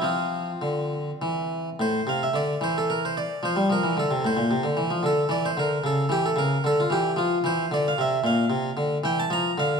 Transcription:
<<
  \new Staff \with { instrumentName = "Harpsichord" } { \time 6/8 \key f \major \tempo 4. = 74 << { f'4. r4. | c''8 f''16 e''16 d''8 c''16 a'16 bes'16 c''16 d''8 | c''8 bes'8 a'8 c''4. | a'8 d''16 c''16 bes'8 a'8 g'16 a'16 ais'8 |
a'16 f'16 g'8 f'8 c''8 d''16 f''16 e''8 | f''4. g''16 a''16 bes''8 f''8 | } \\ { c'2. | r2. | r2. | r2. |
r2. | r2. | } >> }
  \new Staff \with { instrumentName = "Harpsichord" } { \clef bass \time 6/8 \key f \major f4 d4 e4 | a,8 c8 d8 e4. | f16 g16 f16 e16 d16 c16 a,16 bes,16 c16 d16 e16 f16 | d8 e8 d8 cis8 e8 cis8 |
d8 e8 f8 e8 d8 c8 | bes,8 c8 d8 e8 f8 d8 | }
>>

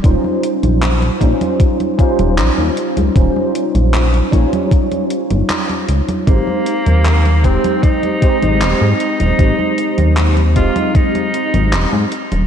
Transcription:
<<
  \new Staff \with { instrumentName = "Tenor saxophone" } { \time 4/4 \key aes \major \tempo 4 = 77 r1 | r1 | bes4. c'8 ees'4. ees'8~ | ees'4 r8 f'8 ees'4. r8 | }
  \new Staff \with { instrumentName = "Tine electric piano" } { \time 4/4 \key aes \major <g des' ees' f' c''>4. <g des' ees' f' c''>4 <g des' ees' f' c''>4. | <g des' ees' f' c''>4. <g des' ees' f' des''>2~ <g des' ees' f' des''>8 | <aes c' ees' g' c''>4. <aes c' ees' g' c''>4 <aes c' ees' g' c''>4. | <aes c' ees' g' c''>4. <aes c' ees' g' ees''>2 r8 | }
  \new Staff \with { instrumentName = "Analog synth bass" } { \clef bass \time 4/4 \key aes \major ees,,16 r8 bes,,8 r16 bes,,16 r4 ees,,16 bes,,16 ees,16 r16 des,16 | ees,,16 r8 bes,,8 r16 bes,,16 r4 g,,16 r8 des,16 r16 | aes,,16 r8 ees,8. ees,,16 r4 aes,,16 ees,,16 aes,16 r16 ees,,16 | aes,,16 r8 ees,8. ees,,16 r4 aes,,16 ees,,16 aes,16 r16 ees,,16 | }
  \new DrumStaff \with { instrumentName = "Drums" } \drummode { \time 4/4 <cgho hh bd>16 cgho16 hh16 <cgho hh>16 <hc cgho hh>16 <cgho hh>16 <hh bd>16 <cgho hh>16 <cgho hh bd>16 <cgho hh>16 <hh bd>16 <cgho hh>16 <hc cgho hh>16 cgho16 hh16 <cgho hh>16 | <cgho hh bd>16 cgho16 hh16 <cgho hh>16 <hc cgho hh>16 <cgho hh>16 <hh bd>16 <cgho hh>16 <cgho hh bd>16 <cgho hh>16 hh16 <cgho hh>16 <hc cgho hh>16 <cgho hh>16 hh16 <cgho hh>16 | <cgho hh bd>16 cgho16 hh16 <cgho hh>16 <hc cgho hh>16 <cgho hh>16 <hh bd>16 <cgho hh>16 <cgho hh bd>16 <cgho hh>16 <hh bd>16 <cgho hh>16 <hc cgho hh>16 cgho16 hh16 <cgho hh>16 | <cgho hh bd>16 cgho16 hh16 <cgho hh>16 <hc cgho hh>16 <cgho hh>16 <hh bd>16 <cgho hh>16 <cgho hh bd>16 <cgho hh>16 hh16 <cgho hh>16 <hc cgho hh>16 cgho16 hh16 <cgho hh>16 | }
>>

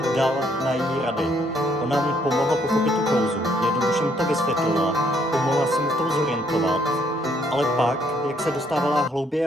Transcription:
<<
  \new Staff \with { instrumentName = "Harpsichord" } { \time 4/4 \key c \major \tempo 4 = 79 b'16 c''16 d''16 e''4~ e''16 d''8 c''8 a'16 b'16 c''16 a'16 | b'8 d''16 c''16 b'8 c''16 d''16 e''16 d''16 c''16 b'16 a'16 b'16 c''16 d''16 | b'8 a'16 c''16 d''8 e''16 f''16 d''4 e''8 d''16 c''16 | }
  \new Staff \with { instrumentName = "Harpsichord" } { \clef bass \time 4/4 \key c \major c8 g8 f8 e8 d8 f8 b8 a8 | g8 f8 g8 f8 e8 d8 c4 | d8 e8 d8 c8 b,8 d8 g8 f8 | }
>>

